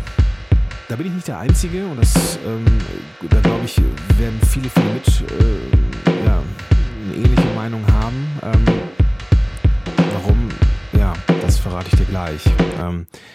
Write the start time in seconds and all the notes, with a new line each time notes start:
0.07 ride
0.18 kick, ride
0.52 kick
0.71 ride
1.49 kick, ride
2.02 kick, ride
2.15 snare, hi-hat pedal, ride
2.67 kick, ride
2.80 ride
3.31 kick, ride
3.44 snare, hi-hat pedal, ride
3.78 kick
3.97 ride
4.10 kick, ride
4.42 kick
4.64 ride
4.75 snare, hi-hat pedal, ride
5.08 kick
5.28 ride
5.40 kick, ride
5.73 kick
5.93 ride
6.06 snare, hi-hat pedal, ride
6.26 kick
6.59 ride
6.71 kick, ride
7.24 kick, ride
7.36 snare, hi-hat pedal, ride
7.88 kick, ride
8.02 ride
8.53 kick, ride
8.66 snare, hi-hat pedal, ride
8.99 kick
9.19 ride
9.32 kick, ride
9.64 kick
9.86 snare, ride
9.97 snare, hi-hat pedal, ride
10.29 kick
10.50 ride
10.62 kick, ride
10.95 kick
11.14 ride
11.28 snare, hi-hat pedal, ride
11.48 kick
11.81 ride
11.93 kick, ride
12.27 ride
12.46 kick, snare, ride
12.59 snare, hi-hat pedal, ride